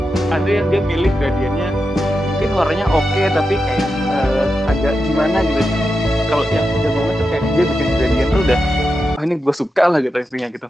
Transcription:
0.00 1.01 D3 medium
0.00 0.13 B3 soft
0.00 0.14 B3 medium
0.00 0.13 D4 soft
0.00 0.37 D4 soft
0.00 0.13 F#4 soft
0.00 1.01 F#4 soft
0.00 0.55 B4 soft
0.00 4.64 B4 medium
0.00 4.64 D5 medium
0.00 1.01 F#5 medium
0.00 1.01 D6 medium
0.13 0.61 F#2 loud
0.13 1.04 D3 medium
0.13 1.05 B3 medium
0.13 1.02 B3 soft
0.13 1.05 D4 medium
0.13 1.05 F#4 medium
0.13 snare loud
0.37 0.81 D4 medium
0.59 1.02 F#1 medium
0.59 1.04 B4 medium
0.82 1.04 D4 soft
0.82 floor tom medium
1.04 1.92 G1 medium
1.04 1.94 G2 medium
1.04 1.94 D3 medium
1.04 1.95 G3 medium
1.04 2.40 G3 medium
1.04 1.95 B3 medium
1.04 1.96 D4 medium
1.04 4.65 G4 medium
1.04 1.96 G4 medium
1.04 2.85 D6 medium
1.04 kick medium
1.04 floor tom medium
1.29 1.72 B4 soft
1.51 1.95 D4 medium
1.73 2.18 B4 medium
1.73 floor tom medium
1.95 2.83 G1 medium
1.95 2.41 G2 medium
1.95 2.41 D3 medium
1.95 2.41 G3 medium
1.95 2.41 B3 medium
1.95 2.86 D4 soft
1.95 2.40 D4 medium
1.95 2.39 G4 medium
1.95 2.84 D5 medium
1.95 snare loud
2.19 2.63 B4 soft
2.40 4.19 G3 medium
2.40 2.84 G3 soft
2.40 2.86 B3 soft
2.40 2.87 D4 soft
2.40 2.86 G4 soft
2.40 floor tom medium
2.65 3.09 B4 medium
2.85 3.78 G1 loud
2.85 3.31 G3 medium
2.85 3.32 B3 soft
2.85 3.31 D4 medium
2.85 3.30 G4 soft
2.85 3.33 F#5 loud
2.85 4.67 E6 medium
2.85 kick medium
3.10 3.54 B4 soft
3.31 3.76 G3 soft
3.31 3.77 B3 soft
3.31 3.76 D4 medium
3.31 3.77 D4 soft
3.31 3.77 G4 soft
3.31 4.24 G5 medium
3.55 3.99 B4 soft
3.55 floor tom medium
3.77 4.23 B1 medium
3.77 4.68 G2 medium
3.77 4.67 D3 medium
3.77 4.68 G3 medium
3.77 4.69 B3 medium
3.77 4.66 D4 soft
3.77 4.69 D4 medium
3.77 4.69 G4 medium
3.77 snare loud
4.01 4.45 B4 soft
4.23 4.68 G1 medium
4.23 4.67 G3 medium
4.23 4.69 D5 medium
4.23 kick medium
4.46 4.68 B4 medium
4.46 floor tom medium
4.68 5.58 A2 medium
4.68 5.59 E3 medium
4.68 5.60 A3 medium
4.68 8.28 A3 medium
4.68 5.60 C#4 medium
4.68 8.29 A4 medium
4.68 5.61 A4 medium
4.68 8.29 C#5 medium
4.68 8.29 E5 medium
4.68 7.37 E5 medium
4.68 6.48 C#6 medium
4.68 kick medium
4.68 floor tom medium
4.92 5.36 A4 medium
5.15 6.03 C#5 medium
5.37 5.82 A4 medium
5.37 floor tom medium
5.59 6.46 A1 loud
5.59 6.05 A2 medium
5.59 6.05 E3 medium
5.59 6.05 A3 medium
5.59 6.05 C#4 medium
5.59 6.50 E4 medium
5.59 6.03 A4 medium
5.59 snare loud
5.83 6.27 A4 soft
6.05 6.50 A3 soft
6.05 6.51 C#4 medium
6.05 6.50 A4 medium
6.05 6.95 C#5 medium
6.05 floor tom medium
6.28 6.73 A4 soft
6.50 7.38 A1 medium
6.50 6.95 E3 medium
6.50 6.96 A3 medium
6.50 6.96 C#4 medium
6.50 7.40 E4 medium
6.50 6.94 A4 medium
6.50 8.30 B5 medium
6.50 high tom soft
6.73 7.17 A4 soft
6.73 high tom soft
6.95 7.41 A3 medium
6.95 7.42 C#4 medium
6.95 7.41 A4 medium
6.95 7.86 C#5 medium
7.19 7.63 A4 soft
7.19 mid tom medium
7.41 7.84 C#2 medium
7.41 8.32 A2 medium
7.41 8.32 E3 medium
7.41 8.32 A3 medium
7.41 8.33 C#4 medium
7.41 8.30 E4 soft
7.41 8.34 A4 medium
7.41 8.29 E5 medium
7.41 mid tom medium
7.65 8.09 A4 soft
7.87 8.29 C#2 medium
7.87 8.31 C#5 soft
7.87 floor tom medium
8.10 8.32 A4 medium
8.10 floor tom medium
8.32 9.16 D2 medium
8.32 9.16 D3 medium
8.32 9.16 F#3 medium
8.32 9.16 A3 medium
8.32 9.16 D4 medium
8.32 9.16 F#4 medium
8.32 9.16 A4 medium
8.32 9.16 D5 medium
8.32 9.16 F#5 medium
8.32 9.16 F#5 loud
8.32 9.16 D6 medium
8.32 kick medium
8.32 floor tom loud
8.32 crash medium
8.78 9.16 A3 soft
9.01 floor tom medium

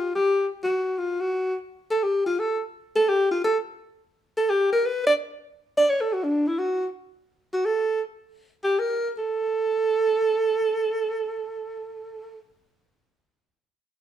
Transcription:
0.00 0.15 F4 medium
0.15 0.48 G4 medium
0.64 1.00 F#4 medium
0.98 1.22 F4 medium
1.20 1.55 F#4 medium
1.91 2.05 A4 medium
2.03 2.25 G4 medium
2.26 2.41 F4 medium
2.39 2.61 A4 medium
2.96 3.10 A4 medium
3.09 3.31 G4 medium
3.31 3.42 F4 medium
3.44 3.57 A4 medium
4.37 4.51 A4 medium
4.49 4.71 G4 medium
4.72 4.87 A#4 medium
4.86 5.06 B4 medium
5.07 5.14 D5 medium
5.78 5.91 D5 loud
5.89 6.02 C#5 medium
6.01 6.15 A4 medium
6.13 6.25 F#4 medium
6.24 6.49 D4 medium
6.47 6.60 E4 medium
6.59 6.87 F#4 medium
7.53 7.67 F#4 medium
7.66 8.01 A4 medium
8.64 8.80 G4 medium
8.79 9.11 A#4 medium
9.18 12.41 A4 medium

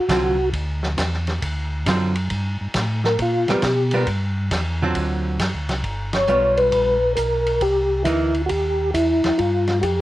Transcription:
0.00 0.49 F#4 medium
0.08 0.52 C2 medium
0.08 0.36 D3 medium
0.08 0.36 F#3 medium
0.08 0.36 C4 medium
0.08 0.36 F4 medium
0.08 kick soft
0.08 snare medium
0.08 hi-hat pedal medium
0.08 ride medium
0.53 0.96 D2 medium
0.53 kick soft
0.53 ride medium
0.83 snare medium
0.97 1.40 E2 loud
0.97 kick soft
0.97 snare medium
0.97 hi-hat pedal medium
0.97 ride medium
1.13 snare soft
1.27 snare soft
1.27 ride soft
1.42 1.85 D2 medium
1.42 kick soft
1.42 ride medium
1.86 2.29 F#2 medium
1.86 2.13 D3 medium
1.86 2.14 F#3 medium
1.86 2.14 C4 medium
1.86 2.14 F4 medium
1.86 kick soft
1.86 snare medium
1.86 hi-hat pedal medium
1.86 ride medium
2.16 ride medium
2.30 2.58 G2 medium
2.30 kick soft
2.30 ride medium
2.61 2.68 G2 soft
2.74 3.17 A2 loud
2.74 kick soft
2.74 snare medium
2.74 hi-hat pedal medium
2.74 ride medium
3.04 3.19 A#4 loud
3.04 snare medium
3.18 3.46 A#2 medium
3.18 3.49 F4 medium
3.18 kick soft
3.18 ride medium
3.48 3.56 A#2 soft
3.48 3.62 G3 medium
3.48 3.62 B3 medium
3.48 3.63 F4 medium
3.48 4.04 G4 medium
3.48 3.63 A#4 medium
3.48 snare medium
3.48 ride soft
3.62 4.06 B2 loud
3.62 kick soft
3.62 snare medium
3.62 hi-hat pedal medium
3.62 ride medium
3.91 4.07 G3 medium
3.91 4.07 B3 medium
3.91 4.07 F4 medium
3.91 4.07 A#4 medium
3.91 ride medium
4.07 4.50 G2 medium
4.07 kick soft
4.07 ride medium
4.51 4.94 E2 loud
4.51 kick soft
4.51 snare medium
4.51 hi-hat pedal medium
4.51 ride medium
4.82 5.38 D3 medium
4.82 5.38 F#3 medium
4.82 5.38 C4 medium
4.82 5.38 F4 medium
4.95 5.38 D2 medium
4.95 kick soft
4.95 ride medium
5.39 5.54 F#2 medium
5.39 kick soft
5.39 snare medium
5.39 hi-hat pedal medium
5.39 ride medium
5.54 5.69 D2 medium
5.69 5.83 C2 medium
5.69 snare medium
5.69 ride medium
5.84 6.27 G1 medium
5.84 kick soft
5.84 ride medium
6.13 6.60 C#5 loud
6.13 snare medium
6.13 ride medium
6.27 6.71 B1 medium
6.27 6.96 G3 medium
6.27 6.97 B3 medium
6.27 6.97 F4 medium
6.27 hi-hat pedal medium
6.57 7.13 B4 loud
6.57 ride soft
6.72 7.16 A#1 medium
6.72 kick soft
6.72 ride medium
7.15 7.60 B1 medium
7.15 7.62 A#4 medium
7.15 kick soft
7.15 hi-hat pedal medium
7.15 ride medium
7.46 ride soft
7.61 8.04 C2 medium
7.61 8.03 G4 medium
7.61 kick soft
7.61 ride medium
8.04 8.49 D2 medium
8.04 8.32 E3 medium
8.04 8.32 A#3 soft
8.04 8.33 D#4 medium
8.04 8.42 E4 medium
8.04 kick soft
8.04 hi-hat pedal medium
8.04 ride medium
8.34 ride soft
8.46 8.93 D#2 medium
8.46 8.51 F#4 medium
8.46 8.91 G4 medium
8.46 kick soft
8.46 ride medium
8.94 9.22 E2 medium
8.94 9.40 E4 medium
8.94 kick soft
8.94 hi-hat pedal medium
8.94 ride medium
9.24 9.32 E2 soft
9.24 snare medium
9.24 ride medium
9.38 9.81 G2 medium
9.38 9.79 F4 medium
9.38 kick soft
9.38 ride medium
9.67 snare soft
9.67 ride soft
9.81 10.01 F2 loud
9.81 9.84 F#4 medium
9.81 10.01 G4 medium
9.81 kick soft
9.81 hi-hat pedal medium
9.81 ride medium

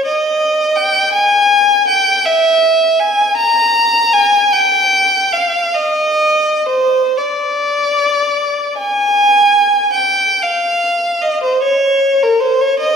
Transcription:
0.06 0.76 D#5 medium
0.76 1.13 G5 medium
1.13 1.86 G#5 medium
1.88 2.24 G5 medium
2.25 3.00 E5 medium
3.00 3.37 G#5 medium
3.37 4.12 A#5 loud
4.13 4.52 G#5 medium
4.53 5.33 G5 medium
5.33 5.75 F5 medium
5.75 6.66 D#5 medium
6.66 7.16 C5 medium
7.17 8.79 D5 medium
8.77 9.88 G#5 medium
9.93 10.42 G5 medium
10.43 11.22 F5 medium
11.22 11.42 D#5 medium
11.43 11.62 C5 medium
11.63 12.20 C#5 medium
12.23 12.41 A#4 medium
12.40 12.60 C5 medium
12.61 12.79 C#5 medium
12.80 12.95 D#5 medium

